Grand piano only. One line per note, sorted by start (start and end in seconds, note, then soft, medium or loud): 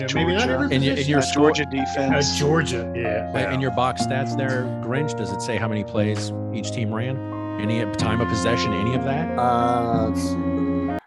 0.00 0.12 G#2 soft
0.00 0.18 D#4 soft
0.00 0.18 C5 soft
0.00 0.18 D#5 soft
0.00 0.17 G#5 soft
0.15 2.05 F2 soft
0.15 1.10 G#5 medium
0.48 1.00 F4 soft
0.81 1.33 C5 soft
1.14 1.74 F5 medium
1.45 1.97 G#5 soft
1.77 2.09 F5 soft
1.77 2.08 G5 medium
2.08 3.95 F2 soft
2.08 3.01 G#5 medium
2.41 2.92 F4 soft
2.73 3.23 C#5 soft
3.04 3.96 D#5 medium
3.04 3.55 F5 soft
3.35 3.87 G#5 soft
3.67 3.98 F5 soft
4.00 5.93 A#2 medium
4.00 4.93 F5 medium
4.31 4.83 D4 soft
4.64 5.16 D5 soft
4.96 5.59 A#4 medium
5.29 5.83 A#5 soft
5.62 5.97 D5 soft
5.96 7.95 G#2 soft
5.96 6.94 C5 soft
6.31 6.85 C4 soft
6.65 7.19 D#5 soft
6.98 7.53 C5 soft
7.32 7.86 C6 soft
7.66 7.99 C5 soft
7.99 9.89 F2 soft
8.32 8.83 C4 soft
8.64 9.15 G#4 soft
8.97 9.48 F5 soft
9.29 9.80 C5 soft
9.61 9.93 F5 soft
9.93 10.99 F2 soft
10.26 10.76 C#4 soft
10.57 10.99 G#4 soft
10.88 10.99 F5 soft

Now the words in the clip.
know maybe not every And you- and position. your score- Georgia uh, defense. Georgia, yeah. Uh, in your box stats there, Grinch, does it say how many plays each team ran? Any time of possession, any of that? Uh, let's see.